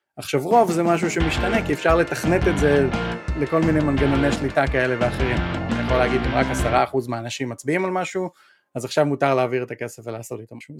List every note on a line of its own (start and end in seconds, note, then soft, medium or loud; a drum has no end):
0.51 snare medium
0.68 snare medium
0.85 snare medium
1.03 snare loud
1.20 1.37 F1 medium
1.20 1.38 F2 medium
1.20 1.38 C3 loud
1.20 1.38 F3 medium
1.20 1.37 A4 loud
1.20 1.37 C5 loud
1.20 1.37 F5 loud
1.20 kick loud
1.20 ride loud
1.37 1.54 A#1 medium
1.37 1.55 A#2 loud
1.37 1.55 F3 loud
1.37 1.56 A#3 loud
1.37 1.53 A4 medium
1.37 1.54 C5 medium
1.37 1.54 F5 loud
1.37 kick loud
1.37 ride medium
1.54 1.72 F1 medium
1.54 1.70 F2 medium
1.54 1.70 C3 medium
1.54 1.70 A4 medium
1.54 1.70 C5 medium
1.54 1.72 F5 loud
1.54 snare loud
1.54 ride loud
1.71 1.86 A4 medium
1.71 1.86 C5 medium
1.71 1.88 G5 medium
1.71 muted overdriven electric guitar stroke medium
1.71 ride medium
1.87 2.03 A4 medium
1.87 2.03 C5 medium
1.87 2.02 F5 loud
1.87 kick loud
1.87 ride loud
2.03 2.22 A4 loud
2.03 2.22 C5 medium
2.03 2.22 F5 loud
2.03 ride medium
2.23 2.41 F1 medium
2.23 2.39 F2 medium
2.23 2.39 C3 medium
2.23 2.40 A4 loud
2.23 2.39 C5 loud
2.23 2.40 F5 loud
2.23 snare loud
2.23 ride loud
2.40 2.58 G1 loud
2.40 2.58 G2 medium
2.40 2.59 D3 medium
2.40 2.59 G3 medium
2.40 2.56 A4 medium
2.40 2.56 C5 medium
2.40 2.56 F5 loud
2.40 kick loud
2.40 ride medium
2.57 2.75 F1 loud
2.57 2.76 F2 medium
2.57 2.76 C3 loud
2.57 2.77 F3 loud
2.57 2.74 A4 loud
2.57 2.74 C5 loud
2.57 2.74 F5 loud
2.57 kick loud
2.57 ride loud
2.75 2.93 F1 medium
2.75 2.91 F2 medium
2.75 2.91 C3 medium
2.75 2.89 A4 medium
2.75 2.90 C5 medium
2.75 2.90 F5 medium
2.75 ride medium
2.90 3.10 A#1 medium
2.90 3.10 A#2 medium
2.90 3.10 F3 medium
2.90 3.10 A#3 medium
2.90 3.08 A4 medium
2.90 3.06 C5 medium
2.90 3.09 F5 medium
2.90 snare loud
2.90 ride loud
3.07 3.23 A4 medium
3.07 3.24 C5 medium
3.07 3.24 E5 medium
3.07 ride medium
3.25 3.41 A4 medium
3.25 3.42 C5 medium
3.25 3.41 E5 medium
3.25 kick loud
3.25 ride loud
3.42 3.57 A4 loud
3.42 3.57 C5 loud
3.42 3.57 E5 loud
3.46 ride medium
3.58 3.77 A4 loud
3.58 3.77 C5 loud
3.58 3.77 E5 loud
3.63 3.80 F1 medium
3.63 3.77 F2 medium
3.63 3.77 C3 medium
3.63 snare loud
3.63 ride medium
3.80 3.97 F1 medium
3.80 3.94 F2 medium
3.80 3.94 C3 medium
3.80 3.96 A4 medium
3.80 3.95 C5 medium
3.80 3.97 E5 loud
3.80 ride medium
3.96 4.14 F1 medium
3.96 4.15 F2 loud
3.96 4.13 C3 medium
3.96 4.13 F3 loud
3.96 4.14 A4 loud
3.96 4.13 C5 loud
3.96 4.13 F5 loud
3.96 kick loud
3.96 ride loud
4.13 4.31 A#1 loud
4.13 4.31 A#2 loud
4.13 4.32 F3 loud
4.13 4.32 A#3 loud
4.13 4.29 A4 medium
4.13 4.29 C5 medium
4.13 4.31 F5 medium
4.13 kick loud
4.13 ride medium
4.30 4.49 F1 medium
4.30 4.46 F2 medium
4.30 4.46 C3 medium
4.30 4.48 A4 medium
4.30 4.47 C5 medium
4.30 4.49 F5 medium
4.30 snare loud
4.30 ride medium
4.48 4.64 A4 medium
4.48 4.64 C5 medium
4.48 4.64 D5 medium
4.48 muted overdriven electric guitar stroke medium
4.48 muted picked electric bass stroke soft
4.48 ride medium
4.65 4.80 A4 medium
4.65 4.80 C5 medium
4.65 4.83 D5 medium
4.65 kick loud
4.65 ride loud
4.81 4.99 A4 loud
4.81 4.99 C5 medium
4.81 4.99 F5 loud
4.81 ride medium
5.00 5.19 F1 medium
5.00 5.16 F2 medium
5.00 5.16 C3 medium
5.00 5.16 A4 loud
5.00 5.16 C5 loud
5.00 5.18 E5 loud
5.00 snare loud
5.00 ride loud
5.17 5.36 G1 loud
5.17 5.36 G2 medium
5.17 5.36 D3 medium
5.17 5.37 G3 medium
5.17 5.33 A4 loud
5.17 5.33 C5 medium
5.17 5.33 F5 loud
5.17 kick loud
5.17 ride medium
5.34 5.53 F1 loud
5.34 5.53 F2 loud
5.34 5.53 C3 loud
5.34 5.54 F3 loud
5.34 5.52 A4 loud
5.34 5.51 C5 loud
5.34 5.52 F5 loud
5.34 kick loud
5.34 ride loud
5.52 5.70 F1 medium
5.52 5.68 F2 medium
5.52 5.68 C3 medium
5.52 5.70 A4 medium
5.52 5.70 C5 medium
5.52 5.70 F5 loud
5.52 ride medium
5.69 5.87 A#1 medium
5.69 5.87 A#2 medium
5.69 5.87 F3 medium
5.69 5.88 A#3 loud
5.69 5.89 A4 medium
5.69 5.89 C5 medium
5.69 5.89 F5 loud
5.69 snare loud
5.69 ride medium
5.88 6.22 A#1 loud
5.88 6.23 A#2 medium
5.88 6.23 F3 medium
5.88 6.24 A#3 medium
5.88 6.23 F4 medium
5.88 6.23 A#4 medium
5.88 6.23 F5 medium
5.88 kick loud
5.88 ride medium
6.06 snare medium
6.24 6.57 C2 medium
6.24 6.58 C3 loud
6.24 6.59 G3 loud
6.24 6.59 C4 loud
6.24 6.58 G4 medium
6.24 6.58 C5 medium
6.24 6.58 G5 medium
6.24 kick loud
6.41 snare medium
6.58 6.75 F1 loud
6.58 6.72 F2 medium
6.58 6.73 C3 medium
6.58 6.73 F3 loud
6.58 6.77 A4 medium
6.58 6.77 C5 medium
6.58 6.76 F5 loud
6.58 kick loud
6.58 crash loud